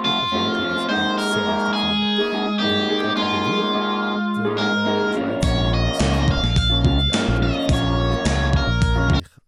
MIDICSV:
0, 0, Header, 1, 6, 480
1, 0, Start_track
1, 0, Key_signature, -5, "minor"
1, 0, Tempo, 566038
1, 763, Time_signature, 4, 2, 24, 8
1, 7799, End_track
2, 0, Start_track
2, 0, Title_t, "Overdriven electric guitar"
2, 0, Program_c, 0, 29
2, 40, Note_on_c, 0, 65, 73
2, 728, Note_off_c, 0, 65, 0
2, 757, Note_on_c, 0, 72, 86
2, 998, Note_off_c, 0, 72, 0
2, 1001, Note_on_c, 0, 70, 88
2, 1465, Note_off_c, 0, 70, 0
2, 1469, Note_on_c, 0, 68, 68
2, 2192, Note_off_c, 0, 68, 0
2, 2196, Note_on_c, 0, 67, 71
2, 2647, Note_off_c, 0, 67, 0
2, 2687, Note_on_c, 0, 65, 74
2, 3885, Note_on_c, 0, 70, 61
2, 3922, Note_off_c, 0, 65, 0
2, 4331, Note_off_c, 0, 70, 0
2, 4612, Note_on_c, 0, 73, 75
2, 4856, Note_off_c, 0, 73, 0
2, 4867, Note_on_c, 0, 75, 93
2, 5350, Note_off_c, 0, 75, 0
2, 5355, Note_on_c, 0, 77, 81
2, 5572, Note_off_c, 0, 77, 0
2, 5583, Note_on_c, 0, 77, 93
2, 6295, Note_off_c, 0, 77, 0
2, 6298, Note_on_c, 0, 75, 80
2, 6538, Note_off_c, 0, 75, 0
2, 6558, Note_on_c, 0, 73, 90
2, 7262, Note_off_c, 0, 73, 0
2, 7266, Note_on_c, 0, 70, 81
2, 7700, Note_off_c, 0, 70, 0
2, 7755, Note_on_c, 0, 65, 75
2, 7799, Note_off_c, 0, 65, 0
2, 7799, End_track
3, 0, Start_track
3, 0, Title_t, "Clean electric guitar"
3, 0, Program_c, 1, 27
3, 35, Note_on_c, 1, 53, 61
3, 43, Note_on_c, 1, 57, 63
3, 44, Note_on_c, 1, 60, 65
3, 52, Note_on_c, 1, 65, 69
3, 150, Note_off_c, 1, 65, 0
3, 154, Note_off_c, 1, 60, 0
3, 156, Note_off_c, 1, 57, 0
3, 159, Note_off_c, 1, 53, 0
3, 269, Note_on_c, 1, 45, 82
3, 279, Note_on_c, 1, 53, 77
3, 282, Note_on_c, 1, 57, 86
3, 289, Note_on_c, 1, 60, 81
3, 293, Note_on_c, 1, 65, 83
3, 507, Note_off_c, 1, 53, 0
3, 516, Note_off_c, 1, 57, 0
3, 517, Note_on_c, 1, 53, 68
3, 519, Note_off_c, 1, 60, 0
3, 526, Note_on_c, 1, 57, 66
3, 529, Note_off_c, 1, 65, 0
3, 529, Note_on_c, 1, 60, 70
3, 539, Note_on_c, 1, 65, 66
3, 631, Note_off_c, 1, 65, 0
3, 641, Note_on_c, 1, 65, 56
3, 645, Note_off_c, 1, 60, 0
3, 654, Note_off_c, 1, 57, 0
3, 655, Note_on_c, 1, 60, 54
3, 664, Note_on_c, 1, 57, 46
3, 742, Note_off_c, 1, 45, 0
3, 746, Note_off_c, 1, 53, 0
3, 748, Note_off_c, 1, 65, 0
3, 755, Note_off_c, 1, 60, 0
3, 757, Note_on_c, 1, 56, 78
3, 760, Note_off_c, 1, 57, 0
3, 765, Note_on_c, 1, 58, 82
3, 774, Note_on_c, 1, 63, 77
3, 777, Note_on_c, 1, 68, 81
3, 1117, Note_off_c, 1, 68, 0
3, 1121, Note_on_c, 1, 68, 69
3, 1132, Note_off_c, 1, 63, 0
3, 1136, Note_on_c, 1, 63, 62
3, 1144, Note_off_c, 1, 58, 0
3, 1147, Note_on_c, 1, 58, 52
3, 1235, Note_off_c, 1, 56, 0
3, 1239, Note_on_c, 1, 56, 85
3, 1247, Note_off_c, 1, 58, 0
3, 1250, Note_on_c, 1, 58, 87
3, 1255, Note_off_c, 1, 63, 0
3, 1259, Note_off_c, 1, 68, 0
3, 1259, Note_on_c, 1, 63, 84
3, 1263, Note_on_c, 1, 68, 89
3, 1609, Note_off_c, 1, 63, 0
3, 1610, Note_off_c, 1, 68, 0
3, 1622, Note_off_c, 1, 58, 0
3, 1842, Note_off_c, 1, 56, 0
3, 1850, Note_on_c, 1, 68, 56
3, 1863, Note_on_c, 1, 63, 51
3, 1868, Note_on_c, 1, 58, 51
3, 1966, Note_on_c, 1, 56, 63
3, 1970, Note_off_c, 1, 63, 0
3, 1971, Note_off_c, 1, 58, 0
3, 1974, Note_on_c, 1, 58, 65
3, 1978, Note_off_c, 1, 68, 0
3, 1980, Note_on_c, 1, 63, 63
3, 1988, Note_on_c, 1, 68, 68
3, 2082, Note_off_c, 1, 68, 0
3, 2089, Note_off_c, 1, 63, 0
3, 2096, Note_off_c, 1, 58, 0
3, 2193, Note_off_c, 1, 56, 0
3, 2204, Note_on_c, 1, 56, 77
3, 2211, Note_on_c, 1, 58, 73
3, 2223, Note_on_c, 1, 63, 84
3, 2225, Note_on_c, 1, 68, 76
3, 2437, Note_off_c, 1, 56, 0
3, 2447, Note_on_c, 1, 56, 55
3, 2450, Note_off_c, 1, 63, 0
3, 2456, Note_off_c, 1, 58, 0
3, 2457, Note_off_c, 1, 68, 0
3, 2460, Note_on_c, 1, 58, 69
3, 2460, Note_on_c, 1, 63, 73
3, 2467, Note_on_c, 1, 68, 67
3, 2556, Note_off_c, 1, 68, 0
3, 2567, Note_on_c, 1, 68, 55
3, 2570, Note_off_c, 1, 63, 0
3, 2580, Note_on_c, 1, 63, 57
3, 2588, Note_off_c, 1, 58, 0
3, 2591, Note_on_c, 1, 58, 45
3, 2674, Note_off_c, 1, 56, 0
3, 2684, Note_on_c, 1, 56, 76
3, 2689, Note_off_c, 1, 58, 0
3, 2689, Note_off_c, 1, 63, 0
3, 2692, Note_on_c, 1, 58, 84
3, 2699, Note_on_c, 1, 63, 79
3, 2700, Note_off_c, 1, 68, 0
3, 2710, Note_on_c, 1, 68, 93
3, 3035, Note_off_c, 1, 68, 0
3, 3045, Note_on_c, 1, 68, 63
3, 3049, Note_off_c, 1, 63, 0
3, 3059, Note_on_c, 1, 63, 62
3, 3066, Note_off_c, 1, 58, 0
3, 3070, Note_on_c, 1, 58, 54
3, 3161, Note_off_c, 1, 56, 0
3, 3171, Note_off_c, 1, 63, 0
3, 3171, Note_on_c, 1, 56, 77
3, 3174, Note_off_c, 1, 58, 0
3, 3177, Note_on_c, 1, 58, 74
3, 3180, Note_off_c, 1, 68, 0
3, 3181, Note_on_c, 1, 63, 83
3, 3190, Note_on_c, 1, 68, 86
3, 3516, Note_off_c, 1, 68, 0
3, 3519, Note_off_c, 1, 63, 0
3, 3530, Note_off_c, 1, 58, 0
3, 3768, Note_off_c, 1, 56, 0
3, 3772, Note_on_c, 1, 68, 59
3, 3784, Note_on_c, 1, 63, 48
3, 3795, Note_on_c, 1, 58, 49
3, 3882, Note_on_c, 1, 56, 63
3, 3889, Note_off_c, 1, 58, 0
3, 3893, Note_on_c, 1, 58, 57
3, 3895, Note_off_c, 1, 63, 0
3, 3897, Note_off_c, 1, 68, 0
3, 3905, Note_on_c, 1, 63, 66
3, 3907, Note_on_c, 1, 68, 68
3, 3987, Note_off_c, 1, 68, 0
3, 3988, Note_off_c, 1, 63, 0
3, 4001, Note_off_c, 1, 58, 0
3, 4101, Note_off_c, 1, 56, 0
3, 4111, Note_on_c, 1, 56, 72
3, 4118, Note_on_c, 1, 58, 74
3, 4125, Note_on_c, 1, 63, 83
3, 4134, Note_on_c, 1, 68, 88
3, 4344, Note_off_c, 1, 56, 0
3, 4351, Note_off_c, 1, 63, 0
3, 4355, Note_off_c, 1, 68, 0
3, 4359, Note_on_c, 1, 46, 74
3, 4367, Note_on_c, 1, 53, 71
3, 4373, Note_off_c, 1, 58, 0
3, 4377, Note_on_c, 1, 58, 73
3, 4379, Note_on_c, 1, 61, 77
3, 4383, Note_on_c, 1, 65, 79
3, 4474, Note_off_c, 1, 65, 0
3, 4477, Note_on_c, 1, 65, 55
3, 4490, Note_off_c, 1, 61, 0
3, 4494, Note_on_c, 1, 61, 55
3, 4496, Note_off_c, 1, 58, 0
3, 4499, Note_on_c, 1, 58, 42
3, 4602, Note_off_c, 1, 46, 0
3, 4605, Note_on_c, 1, 46, 76
3, 4606, Note_off_c, 1, 53, 0
3, 4609, Note_off_c, 1, 58, 0
3, 4610, Note_on_c, 1, 53, 71
3, 4613, Note_on_c, 1, 58, 77
3, 4618, Note_off_c, 1, 61, 0
3, 4620, Note_off_c, 1, 65, 0
3, 4621, Note_on_c, 1, 61, 84
3, 4623, Note_on_c, 1, 65, 76
3, 4961, Note_off_c, 1, 65, 0
3, 4964, Note_on_c, 1, 65, 67
3, 4976, Note_off_c, 1, 61, 0
3, 4979, Note_on_c, 1, 61, 58
3, 4986, Note_off_c, 1, 58, 0
3, 4989, Note_on_c, 1, 58, 54
3, 5075, Note_off_c, 1, 46, 0
3, 5078, Note_off_c, 1, 53, 0
3, 5078, Note_on_c, 1, 46, 74
3, 5082, Note_on_c, 1, 53, 81
3, 5083, Note_off_c, 1, 58, 0
3, 5087, Note_on_c, 1, 58, 84
3, 5089, Note_off_c, 1, 61, 0
3, 5092, Note_on_c, 1, 61, 78
3, 5099, Note_off_c, 1, 65, 0
3, 5102, Note_on_c, 1, 65, 77
3, 5430, Note_off_c, 1, 61, 0
3, 5430, Note_off_c, 1, 65, 0
3, 5436, Note_off_c, 1, 53, 0
3, 5443, Note_off_c, 1, 58, 0
3, 5678, Note_on_c, 1, 65, 56
3, 5681, Note_off_c, 1, 46, 0
3, 5692, Note_on_c, 1, 61, 49
3, 5697, Note_on_c, 1, 58, 45
3, 5797, Note_on_c, 1, 53, 56
3, 5801, Note_off_c, 1, 58, 0
3, 5801, Note_off_c, 1, 61, 0
3, 5804, Note_on_c, 1, 58, 54
3, 5808, Note_off_c, 1, 65, 0
3, 5811, Note_on_c, 1, 61, 64
3, 5819, Note_on_c, 1, 65, 72
3, 5914, Note_off_c, 1, 65, 0
3, 5916, Note_off_c, 1, 61, 0
3, 5926, Note_off_c, 1, 53, 0
3, 5927, Note_off_c, 1, 58, 0
3, 6037, Note_on_c, 1, 46, 68
3, 6045, Note_on_c, 1, 53, 75
3, 6051, Note_on_c, 1, 58, 85
3, 6053, Note_on_c, 1, 61, 80
3, 6059, Note_on_c, 1, 65, 81
3, 6270, Note_off_c, 1, 53, 0
3, 6280, Note_on_c, 1, 53, 66
3, 6283, Note_off_c, 1, 58, 0
3, 6284, Note_off_c, 1, 61, 0
3, 6286, Note_on_c, 1, 58, 59
3, 6294, Note_off_c, 1, 65, 0
3, 6294, Note_on_c, 1, 61, 58
3, 6304, Note_on_c, 1, 65, 73
3, 6390, Note_off_c, 1, 65, 0
3, 6400, Note_on_c, 1, 65, 56
3, 6403, Note_off_c, 1, 61, 0
3, 6414, Note_on_c, 1, 61, 53
3, 6421, Note_off_c, 1, 58, 0
3, 6425, Note_on_c, 1, 58, 51
3, 6505, Note_off_c, 1, 46, 0
3, 6515, Note_on_c, 1, 46, 83
3, 6516, Note_off_c, 1, 53, 0
3, 6526, Note_on_c, 1, 53, 72
3, 6527, Note_off_c, 1, 61, 0
3, 6529, Note_off_c, 1, 58, 0
3, 6529, Note_off_c, 1, 65, 0
3, 6532, Note_on_c, 1, 58, 74
3, 6537, Note_on_c, 1, 61, 87
3, 6539, Note_on_c, 1, 65, 82
3, 6863, Note_off_c, 1, 65, 0
3, 6874, Note_on_c, 1, 65, 64
3, 6875, Note_off_c, 1, 61, 0
3, 6885, Note_on_c, 1, 61, 57
3, 6892, Note_off_c, 1, 58, 0
3, 6895, Note_on_c, 1, 58, 52
3, 6980, Note_off_c, 1, 46, 0
3, 6989, Note_off_c, 1, 53, 0
3, 6990, Note_on_c, 1, 46, 84
3, 6999, Note_off_c, 1, 61, 0
3, 6999, Note_on_c, 1, 53, 78
3, 7002, Note_off_c, 1, 58, 0
3, 7004, Note_off_c, 1, 65, 0
3, 7005, Note_on_c, 1, 58, 75
3, 7009, Note_on_c, 1, 61, 80
3, 7015, Note_on_c, 1, 65, 89
3, 7349, Note_off_c, 1, 65, 0
3, 7351, Note_off_c, 1, 61, 0
3, 7360, Note_off_c, 1, 53, 0
3, 7361, Note_off_c, 1, 58, 0
3, 7595, Note_off_c, 1, 46, 0
3, 7595, Note_on_c, 1, 65, 60
3, 7606, Note_on_c, 1, 61, 61
3, 7620, Note_on_c, 1, 58, 45
3, 7707, Note_on_c, 1, 53, 70
3, 7715, Note_off_c, 1, 58, 0
3, 7715, Note_off_c, 1, 61, 0
3, 7718, Note_on_c, 1, 58, 66
3, 7720, Note_off_c, 1, 65, 0
3, 7725, Note_on_c, 1, 61, 62
3, 7730, Note_on_c, 1, 65, 71
3, 7799, Note_off_c, 1, 53, 0
3, 7799, Note_off_c, 1, 58, 0
3, 7799, Note_off_c, 1, 61, 0
3, 7799, Note_off_c, 1, 65, 0
3, 7799, End_track
4, 0, Start_track
4, 0, Title_t, "Fingered electric bass"
4, 0, Program_c, 2, 33
4, 4601, Note_on_c, 2, 34, 89
4, 4977, Note_off_c, 2, 34, 0
4, 5089, Note_on_c, 2, 37, 77
4, 5367, Note_off_c, 2, 37, 0
4, 5453, Note_on_c, 2, 34, 70
4, 5807, Note_off_c, 2, 34, 0
4, 5807, Note_on_c, 2, 37, 70
4, 5993, Note_off_c, 2, 37, 0
4, 6175, Note_on_c, 2, 34, 70
4, 6357, Note_off_c, 2, 34, 0
4, 6522, Note_on_c, 2, 34, 91
4, 6896, Note_off_c, 2, 34, 0
4, 6999, Note_on_c, 2, 37, 74
4, 7280, Note_off_c, 2, 37, 0
4, 7353, Note_on_c, 2, 34, 71
4, 7714, Note_off_c, 2, 34, 0
4, 7714, Note_on_c, 2, 37, 74
4, 7799, Note_off_c, 2, 37, 0
4, 7799, End_track
5, 0, Start_track
5, 0, Title_t, "Muted clean electric guitar strokes"
5, 160, Note_on_c, 9, 29, 40
5, 245, Note_off_c, 9, 29, 0
5, 1619, Note_on_c, 9, 29, 42
5, 1704, Note_off_c, 9, 29, 0
5, 2092, Note_on_c, 9, 29, 39
5, 2177, Note_off_c, 9, 29, 0
5, 3527, Note_on_c, 9, 29, 40
5, 3611, Note_off_c, 9, 29, 0
5, 3997, Note_on_c, 9, 29, 45
5, 4082, Note_off_c, 9, 29, 0
5, 5440, Note_on_c, 9, 29, 45
5, 5525, Note_off_c, 9, 29, 0
5, 5924, Note_on_c, 9, 29, 41
5, 6009, Note_off_c, 9, 29, 0
5, 7359, Note_on_c, 9, 29, 46
5, 7444, Note_off_c, 9, 29, 0
5, 7799, End_track
6, 0, Start_track
6, 0, Title_t, "Drums"
6, 4602, Note_on_c, 9, 46, 40
6, 4604, Note_on_c, 9, 36, 94
6, 4687, Note_off_c, 9, 46, 0
6, 4689, Note_off_c, 9, 36, 0
6, 5083, Note_on_c, 9, 46, 41
6, 5092, Note_on_c, 9, 38, 89
6, 5168, Note_off_c, 9, 46, 0
6, 5176, Note_off_c, 9, 38, 0
6, 5325, Note_on_c, 9, 36, 67
6, 5409, Note_off_c, 9, 36, 0
6, 5459, Note_on_c, 9, 38, 28
6, 5544, Note_off_c, 9, 38, 0
6, 5566, Note_on_c, 9, 36, 102
6, 5574, Note_on_c, 9, 46, 43
6, 5651, Note_off_c, 9, 36, 0
6, 5659, Note_off_c, 9, 46, 0
6, 5805, Note_on_c, 9, 36, 60
6, 5890, Note_off_c, 9, 36, 0
6, 6047, Note_on_c, 9, 46, 42
6, 6055, Note_on_c, 9, 38, 81
6, 6131, Note_off_c, 9, 46, 0
6, 6140, Note_off_c, 9, 38, 0
6, 6522, Note_on_c, 9, 36, 92
6, 6525, Note_on_c, 9, 46, 46
6, 6607, Note_off_c, 9, 36, 0
6, 6610, Note_off_c, 9, 46, 0
6, 6999, Note_on_c, 9, 46, 46
6, 7007, Note_on_c, 9, 38, 86
6, 7083, Note_off_c, 9, 46, 0
6, 7092, Note_off_c, 9, 38, 0
6, 7237, Note_on_c, 9, 36, 64
6, 7321, Note_off_c, 9, 36, 0
6, 7477, Note_on_c, 9, 36, 93
6, 7478, Note_on_c, 9, 46, 44
6, 7562, Note_off_c, 9, 36, 0
6, 7563, Note_off_c, 9, 46, 0
6, 7715, Note_on_c, 9, 36, 64
6, 7799, Note_off_c, 9, 36, 0
6, 7799, End_track
0, 0, End_of_file